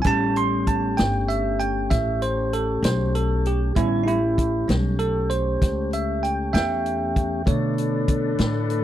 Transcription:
0.02 A1 G3 A3 B3 C#4 G#5, kick, closed hi-hat
0.06 C#4 G4 A5
0.36 C6, closed hi-hat
0.67 A5, kick, closed hi-hat
0.97 G1 G5, snare, closed hi-hat
1.28 E5, closed hi-hat
1.60 G5, closed hi-hat
1.90 A1 E5, kick, snare, closed hi-hat
2.22 C5, closed hi-hat
2.53 A4, closed hi-hat
2.83 B1 C5, snare, closed hi-hat
3.15 A4, closed hi-hat
3.46 G4, closed hi-hat
3.75 A1 D3 G3 B3 C#4 E4 G#5, kick, closed hi-hat
4.04 A3 C#4 D#4 E4 G4
4.08 closed hi-hat
4.38 kick, closed hi-hat
4.68 B1 G3 B3 C#4, snare, closed hi-hat
4.99 A4, closed hi-hat
5.30 C5, closed hi-hat
5.62 C#2, kick, snare, closed hi-hat
5.93 E5, closed hi-hat
6.23 G5, closed hi-hat
6.53 E2 E5 G5, snare, closed hi-hat
6.86 closed hi-hat
7.16 kick, closed hi-hat
7.46 B2 D3 A3 D4 A4 B4 C#5, kick, closed hi-hat
7.78 closed hi-hat
8.08 kick, closed hi-hat
8.38 A2, snare, closed hi-hat
8.70 closed hi-hat

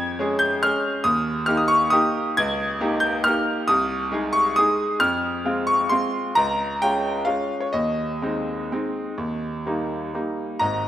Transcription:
Already playing: F2 G#6
0.19 G#3 C#4 G#4
0.39 G6
0.63 G#3 C#4 G#4 F6
1.04 D#2 D#6
1.46 A#3 D#4 G4 F6
1.57 D#6
1.68 C#6
1.90 A#3 D#4 G4 D#6
2.37 C#2 G#6
2.81 A#3 D#4 G4
3.00 G6
3.24 A#3 D#4 G4 F6
3.68 C2 D#6
4.12 G#3 D#4 G#4
4.33 C#6
4.56 G#3 D#4 G#4 D#6
5.00 F2 F6
5.45 G#3 C4 F4
5.67 C#6
5.89 G#3 C4 F4 C6
6.35 C#2 A#5
6.82 G#3 C#4 F4 G5
7.25 G#3 C#4 F4 F5
7.61 C#5
7.73 D#2 D#5
8.22 G#3 C4 D#4
8.72 G#3 C4 D#4
9.18 D#2
9.66 G3 A#3 D#4
10.14 G3 A#3 D#4
10.59 G#1 G#2 D#5 A#5

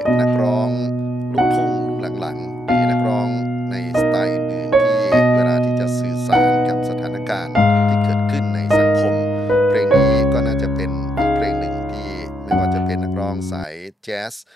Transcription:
Already playing: D5
0.05 B2 D#5
1.38 D#4 F#4 F#5
2.68 B2 F5
3.94 D#4 A#4 D#5
4.72 C#5
5.12 B2 D#5
6.32 D#4 B4 F#5
7.55 G#2 F5
8.71 D#4 A#4 D#5
9.50 B4
9.91 C#2 C#5
11.17 D#4 G#4 F5
12.51 F#2 F#5

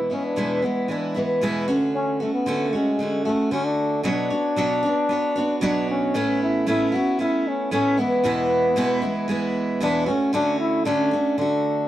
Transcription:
Already playing: E2 B2 E3 G#3
0.10 E3 G#3 B3 C#4 E4
0.25 D4
0.36 E2 B2 E3 G#3 B3 E4
0.62 E3 G#3 B3 E4
0.88 E3 G#3 B3 D4 E4
1.15 E3 G#3 B3 E4
1.41 E2 B2 E3 G#3 B3 E4
1.68 D3 A3 C#4 F#4
1.95 C#4
2.20 A3 C#4 F#4
2.34 B3
2.46 D3 A3 C#4 F#4
2.73 G#3 A3 C#4 F#4
2.99 D3 A3 C#4 F#4
3.25 A3 C#4 F#4
3.51 D3 A3 C#4 F#4
3.65 D4
4.03 B2 F#3 B3 D4 F#4 C#5
4.30 B3 D4 F#4 C#5
4.56 B2 F#3 B3 D4 F#4 C#5
4.83 B3 D4 F#4 C#5
5.09 B3 D4 F#4 C#5
5.36 B3 D4 F#4 C#5
5.61 B2 F#3 B3 D4 F#4 C#5
5.91 C#4
6.14 A2 A3 B3 C#4 E4
6.43 E4
6.66 A2 A3 B3 C#4 E4
6.92 B3 C#4 E4 F#4
7.19 A3 B3 C#4 E4
7.48 C#4
7.71 A2 A3 B3 C#4 E4
7.97 E3 G#3 B3 E4
8.24 E2 B2 E3 G#3 B3 E4
8.76 E2 B2 E3 G#3 B3 E4
9.02 E3 G#3 B3 E4
9.28 E3 G#3 B3 E4
9.80 E2 B2 E3 G#3 B3 D4 E4
10.06 A3 C#4 F#4
10.33 D3 A3 C#4 D4 F#4
10.60 E4
10.85 D3 A3 C#4 D4 F#4
11.11 A3 C#4 F#4
11.38 D3 A3 D4 F#4

